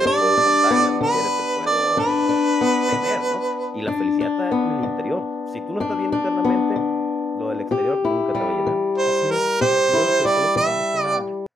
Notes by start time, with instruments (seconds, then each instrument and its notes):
Already playing: steel-string acoustic guitar G3 G4
0.05 steel-string acoustic guitar G2 D4, harmonica D5
0.37 steel-string acoustic guitar D4
0.71 steel-string acoustic guitar B3
1.01 steel-string acoustic guitar D3, harmonica B4
1.66 harmonica D5
1.97 steel-string acoustic guitar G2 D4, harmonica B4
2.29 steel-string acoustic guitar D4
2.61 steel-string acoustic guitar B3
2.92 steel-string acoustic guitar D3
3.87 steel-string acoustic guitar G2 D4
4.21 steel-string acoustic guitar D4
4.51 steel-string acoustic guitar B3
4.83 steel-string acoustic guitar D3
5.80 steel-string acoustic guitar G2 D4
6.12 steel-string acoustic guitar D4
6.44 steel-string acoustic guitar B3
6.76 steel-string acoustic guitar D3
7.71 steel-string acoustic guitar C3 G4
8.05 steel-string acoustic guitar E4
8.35 steel-string acoustic guitar G3
8.67 steel-string acoustic guitar E3
8.98 harmonica C5
9.31 harmonica A#4
9.61 steel-string acoustic guitar C3 G4, harmonica C5
9.93 steel-string acoustic guitar E4
10.25 steel-string acoustic guitar G3, harmonica D5
10.56 steel-string acoustic guitar E3, harmonica E5
11.03 harmonica D5